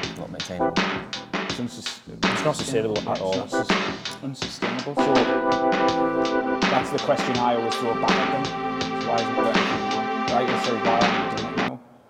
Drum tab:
HH |x-x-x-x-x-x-x-x-|xxx-o-x-x-x-x-x-|x-x-x-x-x-x-x-x-|xxx-o-x-x-x-x-x-|
SD |----o--o----o---|----o----o-oo--o|----o--o----o---|----o----o-oo--o|
BD |o----o--o-----o-|o----o--o-----o-|o----o--o-----o-|o----o--o-----o-|